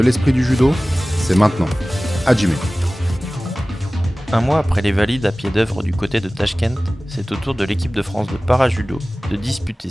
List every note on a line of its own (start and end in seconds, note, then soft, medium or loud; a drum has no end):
0.00 0.10 G2 loud
0.00 4.95 G3 medium
0.00 4.95 G4 medium
0.00 4.97 A4 medium
0.00 closed hi-hat medium
0.00 open hi-hat loud
0.00 cabasa medium
0.15 0.28 F2 medium
0.15 snare medium
0.15 snare soft
0.15 cabasa soft
0.26 0.33 A2 medium
0.26 kick loud
0.26 closed hi-hat loud
0.26 closed hi-hat medium
0.26 cabasa soft
0.39 0.42 D3 medium
0.39 closed hi-hat soft
0.39 cabasa soft
0.50 0.64 G2 medium
0.50 snare medium
0.50 closed hi-hat medium
0.50 open hi-hat loud
0.50 cabasa medium
0.62 0.72 G3 medium
0.62 kick medium
0.62 snare medium
0.62 closed hi-hat soft
0.62 cabasa soft
0.73 0.80 G2 loud
0.73 kick loud
0.73 snare medium
0.73 snare loud
0.73 clap loud
0.73 closed hi-hat medium
0.73 cabasa soft
0.86 0.98 F2 loud
0.86 closed hi-hat soft
0.86 cabasa soft
0.97 1.04 G2 loud
0.97 closed hi-hat medium
0.97 open hi-hat loud
0.97 cabasa medium
1.09 1.19 F2 medium
1.09 cabasa soft
1.21 1.28 G2 medium
1.21 kick loud
1.21 closed hi-hat medium
1.21 cabasa soft
1.33 1.46 D3 medium
1.33 snare soft
1.33 closed hi-hat soft
1.33 low conga medium
1.33 cabasa soft
1.44 1.58 A2 loud
1.44 closed hi-hat medium
1.44 open hi-hat loud
1.44 cabasa medium
1.57 1.66 G3 medium
1.57 closed hi-hat soft
1.57 cabasa soft
1.68 1.75 G2 medium
1.68 kick loud
1.68 snare loud
1.68 clap loud
1.68 closed hi-hat loud
1.68 closed hi-hat medium
1.68 cabasa soft
1.80 1.87 G2 medium
1.80 snare medium
1.80 snare soft
1.80 closed hi-hat soft
1.80 cabasa soft
1.92 1.98 G2 loud
1.92 closed hi-hat medium
1.92 open hi-hat loud
1.92 cabasa medium
2.04 2.17 F2 medium
2.04 snare medium
2.04 cabasa soft
2.15 2.22 A2 medium
2.15 kick loud
2.15 closed hi-hat loud
2.15 closed hi-hat medium
2.15 cabasa soft
2.28 2.31 D3 medium
2.28 open hi-hat medium
2.28 cabasa soft
2.39 2.53 G2 medium
2.39 snare medium
2.39 closed hi-hat medium
2.39 open hi-hat loud
2.39 cabasa medium
2.51 2.61 G3 medium
2.51 closed hi-hat soft
2.51 cabasa soft
2.62 2.69 G2 loud
2.62 kick loud
2.62 snare medium
2.62 snare loud
2.62 clap loud
2.62 closed hi-hat medium
2.62 low conga medium
2.62 cabasa soft
2.75 2.88 F2 loud
2.75 closed hi-hat soft
2.75 cabasa soft
2.86 2.93 G2 loud
2.86 closed hi-hat medium
2.86 open hi-hat loud
2.86 cabasa medium
2.98 3.08 F2 medium
2.98 snare medium
2.98 cabasa soft
3.10 3.17 G2 medium
3.10 kick loud
3.10 closed hi-hat medium
3.10 cabasa soft
3.22 3.35 D3 medium
3.22 closed hi-hat soft
3.22 low conga medium
3.22 cabasa soft
3.33 3.47 A2 loud
3.33 snare medium
3.33 closed hi-hat medium
3.33 open hi-hat loud
3.33 cabasa medium
3.46 3.55 G3 medium
3.46 closed hi-hat soft
3.46 open hi-hat medium
3.46 low conga medium
3.46 cabasa soft
3.46 high woodblock medium
3.57 3.64 G2 medium
3.57 kick loud
3.57 snare loud
3.57 clap loud
3.57 closed hi-hat loud
3.57 closed hi-hat medium
3.57 cabasa soft
3.69 3.76 G2 medium
3.69 snare medium
3.69 snare soft
3.69 closed hi-hat soft
3.69 cabasa soft
3.69 high woodblock medium
3.80 3.87 G2 loud
3.80 closed hi-hat medium
3.80 open hi-hat loud
3.80 cabasa medium
3.93 4.06 F2 medium
3.93 snare soft
3.93 snare medium
3.93 cabasa soft
4.04 4.11 A2 medium
4.04 kick loud
4.04 snare loud
4.04 closed hi-hat medium
4.04 closed hi-hat loud
4.04 cabasa soft
4.17 4.20 D3 medium
4.17 snare loud
4.17 closed hi-hat soft
4.17 closed hi-hat medium
4.17 cabasa soft
4.28 4.42 G2 medium
4.28 snare medium
4.28 snare loud
4.28 closed hi-hat medium
4.28 open hi-hat loud
4.28 cabasa medium
4.40 4.49 G3 medium
4.40 kick medium
4.40 snare loud
4.40 closed hi-hat medium
4.40 cabasa soft
4.51 4.58 G2 loud
4.51 snare medium
4.51 snare loud
4.51 clap loud
4.51 closed hi-hat loud
4.51 closed hi-hat medium
4.51 cabasa soft
4.64 4.76 F2 loud
4.64 closed hi-hat soft
4.64 cabasa soft
4.75 4.82 G2 loud
4.75 closed hi-hat medium
4.75 open hi-hat loud
4.75 cabasa medium
4.87 4.97 F2 medium
4.87 closed hi-hat soft
4.87 cabasa soft
4.99 5.05 G2 medium
4.99 kick loud
4.99 closed hi-hat medium
4.99 crash medium
4.99 cabasa soft
4.99 high woodblock medium
5.11 5.24 D3 medium
5.11 snare soft
5.11 closed hi-hat soft
5.11 cabasa soft
5.22 5.36 A2 medium
5.22 closed hi-hat medium
5.22 open hi-hat loud
5.22 cabasa medium
5.35 5.44 G3 medium
5.35 closed hi-hat soft
5.35 cabasa soft
5.46 5.53 G2 medium
5.46 kick loud
5.46 snare loud
5.46 clap loud
5.46 closed hi-hat medium
5.46 cabasa soft
5.58 5.64 G2 medium
5.58 snare soft
5.58 closed hi-hat soft
5.58 cabasa soft
5.69 5.76 G2 loud
5.69 closed hi-hat medium
5.69 open hi-hat loud
5.69 cabasa medium
5.82 5.95 F2 medium
5.82 closed hi-hat medium
5.82 cabasa soft
5.93 6.00 A2 medium
5.93 kick loud
5.93 closed hi-hat medium
5.93 cabasa soft
6.06 6.09 D3 medium
6.06 open hi-hat medium
6.06 cabasa soft
6.17 6.31 G2 medium
6.17 closed hi-hat medium
6.17 open hi-hat loud
6.17 cabasa medium
6.29 6.39 G3 medium
6.29 closed hi-hat medium
6.29 closed hi-hat soft
6.29 cabasa soft
6.40 6.47 G2 loud
6.40 kick loud
6.40 snare loud
6.40 clap loud
6.40 closed hi-hat medium
6.40 cabasa soft
6.53 6.65 F2 loud
6.53 closed hi-hat soft
6.53 cabasa soft
6.64 6.71 G2 loud
6.64 closed hi-hat medium
6.64 open hi-hat loud
6.64 cabasa medium
6.77 6.86 F2 medium
6.77 snare medium
6.77 cabasa soft
6.77 high woodblock medium
6.88 6.95 G2 medium
6.88 kick loud
6.88 closed hi-hat medium
6.88 cabasa soft
6.88 high woodblock medium
7.00 7.13 D3 medium
7.00 closed hi-hat soft
7.00 cabasa soft
7.11 7.25 A2 loud
7.11 snare medium
7.11 closed hi-hat medium
7.11 open hi-hat loud
7.11 cabasa medium
7.24 7.33 G3 medium
7.24 closed hi-hat soft
7.24 cabasa soft
7.35 7.42 G2 medium
7.35 kick loud
7.35 snare loud
7.35 clap loud
7.35 closed hi-hat medium
7.35 cabasa soft
7.47 7.54 G2 medium
7.47 snare soft
7.47 closed hi-hat soft
7.47 cabasa soft
7.59 7.65 G2 loud
7.59 closed hi-hat medium
7.59 open hi-hat loud
7.59 cabasa medium
7.71 7.84 F2 medium
7.71 snare soft
7.71 closed hi-hat medium
7.71 cabasa soft
7.82 7.89 A2 medium
7.82 kick loud
7.82 closed hi-hat medium
7.82 cabasa soft
7.95 7.98 D3 medium
7.95 closed hi-hat soft
7.95 cabasa soft
8.06 8.20 G2 medium
8.06 closed hi-hat medium
8.06 open hi-hat loud
8.06 cabasa medium
8.18 8.27 G3 medium
8.18 snare soft
8.18 closed hi-hat soft
8.18 cabasa soft
8.29 8.36 G2 loud
8.29 kick loud
8.29 snare loud
8.29 clap loud
8.29 closed hi-hat medium
8.29 closed hi-hat soft
8.29 cabasa soft
8.42 8.55 F2 loud
8.42 closed hi-hat soft
8.42 cabasa soft
8.53 8.60 G2 loud
8.53 closed hi-hat medium
8.53 open hi-hat loud
8.53 cabasa medium
8.65 8.75 F2 medium
8.65 closed hi-hat medium
8.65 cabasa soft
8.77 8.84 G2 medium
8.77 kick loud
8.77 closed hi-hat medium
8.77 closed hi-hat soft
8.77 cabasa soft
8.77 high woodblock medium
8.89 9.02 D3 medium
8.89 snare soft
8.89 closed hi-hat soft
8.89 cabasa soft
9.00 9.14 A2 loud
9.00 closed hi-hat medium
9.00 open hi-hat loud
9.00 cabasa medium
9.13 9.22 G3 medium
9.13 closed hi-hat soft
9.13 cabasa soft
9.24 9.31 G2 medium
9.24 kick loud
9.24 snare loud
9.24 clap loud
9.24 closed hi-hat medium
9.24 closed hi-hat soft
9.24 cabasa soft
9.36 9.43 G2 medium
9.36 snare soft
9.36 closed hi-hat soft
9.36 cabasa soft
9.47 9.54 G2 loud
9.47 closed hi-hat medium
9.47 open hi-hat loud
9.47 cabasa medium
9.60 9.67 F2 medium
9.60 closed hi-hat medium
9.60 cabasa soft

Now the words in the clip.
l'esprit du judo, c'est maintenant. Hajime. Un mois après les valides à pied d'œuvre du côté de Tashkent, c'est au tour de l'équipe de France de para-judo de disputer